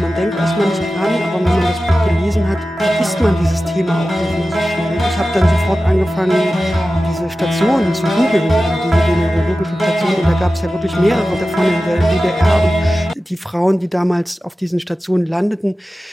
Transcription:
Already playing: tanpura E2 B2 E3, sitar E3 E4
0.14 sitar E4, tabla tin
0.32 sitar F#3
0.36 sitar E3, tabla na
0.45 tanpura E3
0.58 sitar F#3, tabla na
0.80 sitar E4, tabla ke
1.02 tanpura E3, sitar G#3, tabla na
1.24 sitar E4, tabla na
1.45 sitar A#3, tabla na, tabla ge
1.54 sitar B3
1.61 sitar A#3
1.67 tanpura E2, tabla ge
1.88 sitar G#3, tabla na, tabla ge
2.11 tabla ge
2.27 tanpura B2
2.33 sitar E4, tabla tin, tabla ge
2.55 sitar E4, tabla na
2.77 sitar G#3, tabla na
2.88 tanpura E3
2.99 sitar F#3, tabla te
3.16 sitar F#3
3.21 sitar E3, tabla na, tabla ge
3.43 sitar E4, tabla ge
3.50 tanpura E3
3.65 sitar E4, tabla tin
3.87 sitar E3, tabla na
4.08 sitar F#3, tabla na
4.15 tanpura E2
4.30 sitar E4, tabla ke
4.52 sitar G#3, tabla na
4.75 tanpura B2, sitar E4, tabla na
4.97 sitar A#3, tabla tin, tabla ge
5.20 sitar E4, tabla na
5.39 tanpura E3, tabla na, tabla ge
5.44 sitar G#3
5.63 sitar E4, tabla ge
5.85 tabla tin, tabla ge
6.01 tanpura E3
6.07 sitar E4, tabla na
6.29 sitar G#3, tabla na
6.51 sitar F#3, tabla te
6.60 tanpura E2
6.73 sitar E3, tabla na, tabla ge
6.94 sitar E4, tabla ge
7.17 tabla tin
7.23 tanpura B2
7.39 sitar E3 E4, tabla na
7.61 sitar F#3 E4, tabla na
7.83 tanpura E3, sitar E4, tabla ke
8.04 sitar G3 E4, tabla na
8.20 sitar G#3
8.27 sitar E4, tabla na
8.45 tanpura E3
8.49 sitar A#3 E4, tabla tin, tabla ge
8.70 tabla na
8.92 tanpura B2, sitar G#3, tabla na, tabla ge
9.15 sitar E4, tabla ge
9.36 sitar E4, tabla tin, tabla ge
9.56 tanpura E3, tabla na
9.80 sitar G#3, tabla na
10.01 sitar F#3, tabla te
10.15 tanpura E3
10.23 sitar E3, tabla na, tabla ge
10.45 tabla ge
10.67 sitar E4, tabla tin
10.76 tanpura E2
10.88 tabla na
10.93 sitar E3
11.11 sitar F#3, tabla na
11.33 tanpura B2, sitar E4, tabla ke
11.54 sitar G#3, tabla na
11.76 tabla na
11.97 tanpura E3, sitar A#3, tabla tin, tabla ge
12.19 sitar E4, tabla na
12.41 sitar G#3, tabla na, tabla ge
12.62 tanpura E3, sitar E4, tabla ge
12.84 sitar E4, tabla tin, tabla ge
13.06 sitar A#3, tabla na

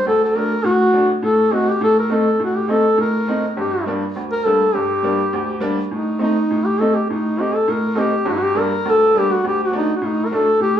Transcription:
0.06 upright piano D2, duduk A4
0.24 duduk A4
0.28 duduk A4
0.35 upright piano F#3 A3 D4, duduk A#4
0.64 upright piano A2, duduk F#4
0.93 upright piano F#3 A3 D4
1.22 upright piano A2, duduk A4
1.51 upright piano A3 C4 D#4, duduk F#4
1.70 duduk G4
1.81 upright piano A2, duduk A4
1.99 duduk A#4
2.09 upright piano A3 C4 D#4
2.14 duduk A4
2.39 upright piano A2
2.44 duduk F#4
2.57 duduk G4
2.68 upright piano A3 C4 D#4, duduk A4
2.97 upright piano A2, duduk A#4
3.27 upright piano A3 C4 D#4
3.57 upright piano G2, duduk G4
3.86 upright piano G3 A#3 D4
4.16 upright piano D2
4.32 duduk A#4
4.45 upright piano G3 A#3 D4, duduk A4
4.74 upright piano G2, duduk G4
5.03 upright piano G3 A#3 D4
5.33 upright piano D2
5.60 upright piano G3 A#3 D4
5.91 upright piano A2, duduk D#4
6.19 upright piano A3 C4 D#4
6.23 duduk D#4
6.50 upright piano A2
6.66 duduk G4
6.80 upright piano A3 C4 D#4, duduk A4
6.94 duduk G4
7.10 upright piano A2, duduk D#4
7.37 upright piano A3 C4 D#4
7.41 duduk G4
7.55 duduk A4
7.68 upright piano A2, duduk A#4
7.95 upright piano A3 C4 D#4
7.99 duduk G4
8.25 upright piano G2, duduk F#4
8.32 duduk D#4
8.37 duduk F#4
8.43 duduk G4
8.55 upright piano G3 A#3 D4
8.59 duduk A#4
8.85 upright piano D2
8.90 duduk A4
9.15 upright piano G3 A#3 D4, duduk G4
9.33 duduk F#4
9.44 upright piano D2, duduk G4
9.63 duduk F#4
9.72 upright piano F#3 A3 D4
9.77 duduk D#4
9.96 duduk F#4
10.01 upright piano A2
10.06 duduk D#4
10.25 duduk A#4
10.31 upright piano F#3 A3 D4, duduk A4
10.60 upright piano A2, duduk G4

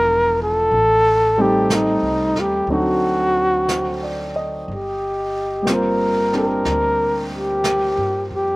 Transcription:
Already playing: upright bass E1, grand piano F3 B3 D4 E4 F4, trumpet A#4
0.43 trumpet A4
0.71 upright bass A1, brush sweep
1.38 grand piano G3 A3 C4 D#4 A4
1.42 trumpet G4
1.70 brush sweep, snare, hi-hat pedal
1.74 trumpet D#4
2.02 upright bass C2
2.35 upright bass D#2, snare
2.40 trumpet G4
2.67 upright bass D2, grand piano F#3 C4 D4 D#4 A4, brush sweep
2.72 trumpet F#4
3.69 grand piano C5, brush sweep, snare, hi-hat pedal
4.03 grand piano D5
4.36 grand piano D#5
4.68 upright bass G1, brush sweep
4.75 trumpet G4
5.62 grand piano G3 A#3
5.67 grand piano C4, brush sweep, snare, hi-hat pedal
5.71 grand piano F4 C5, trumpet A#4
6.33 grand piano C4 D4 G4 A#4, snare
6.38 trumpet A#4
6.65 upright bass D2, brush sweep, snare
7.36 trumpet G4
7.64 brush sweep, snare, hi-hat pedal
7.98 upright bass G2
8.31 upright bass F2
8.35 trumpet G4

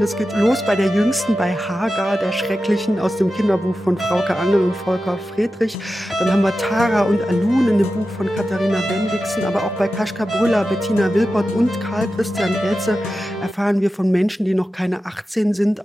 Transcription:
Already playing: viola da gamba G2, fiddle A#4, harp A#4 C5
0.12 harp D5, fiddle D5
0.29 harp E5, fiddle E5
0.46 harp F5, fiddle F5
0.63 harp E5, fiddle E5
0.82 harp D5, fiddle D5
1.00 harp D5
1.17 harp C5, fiddle C5
1.38 fiddle A#4
1.54 viola da gamba G2
1.87 harp E5, fiddle E5
2.05 harp D5, fiddle D5
2.24 fiddle C5, harp C5
2.41 harp A#4, fiddle A#4
2.58 fiddle A#4, harp A#4
2.76 harp A4, fiddle A4
2.93 fiddle A#4, harp A#4
3.10 harp A#4
3.28 harp C5, fiddle C5
3.46 harp A#4, fiddle A#4
3.98 harp E5, fiddle E5
4.17 fiddle D5
4.33 fiddle C5, harp C5
4.51 harp A#4, fiddle A#4
4.69 fiddle G4, harp G4
5.74 viola da gamba G2, riq
5.92 riq
6.09 harp E5, fiddle E5
6.26 harp D5, fiddle D5, riq
6.43 fiddle C5, harp C5, riq
6.60 fiddle A#4, harp A#4
6.78 fiddle A#4, harp A#4, riq
6.96 fiddle A4, harp A4, riq
7.13 fiddle A#4, harp A#4
7.31 fiddle A#4, harp A#4, riq
7.49 fiddle C5, harp C5, riq
7.66 harp A#4, fiddle A#4
7.83 riq
8.01 riq
8.18 harp A4, fiddle A4
8.37 harp A#4, fiddle A#4, riq
8.54 harp D5, fiddle D5, riq
8.70 harp E5, fiddle E5
8.88 harp F5, fiddle F5, riq
9.05 harp E5, fiddle E5
9.22 harp D5, fiddle D5
9.40 harp D5, riq
9.57 harp C5, fiddle C5
9.76 harp A#4, fiddle A#4, riq
9.92 viola da gamba G2, riq
10.11 riq
10.27 harp E5, fiddle E5
10.45 harp D5, fiddle D5, riq
10.61 harp C5, fiddle C5, riq
10.79 harp A#4, fiddle A#4
10.96 harp A#4, fiddle A#4, riq
11.13 harp A4, fiddle A4, riq
11.20 fiddle G4 A4, harp A4
11.32 harp A#4, fiddle A#4
11.48 riq
11.66 harp C5, fiddle C5, riq
11.84 harp A#4, fiddle A#4
12.01 riq
12.18 riq
12.35 harp E5, fiddle E5
12.41 fiddle F5
12.47 fiddle E5
12.52 fiddle D5, riq
12.69 harp C5, fiddle C5, riq
12.86 harp A#4, fiddle A#4
13.04 harp G4, fiddle G4, riq

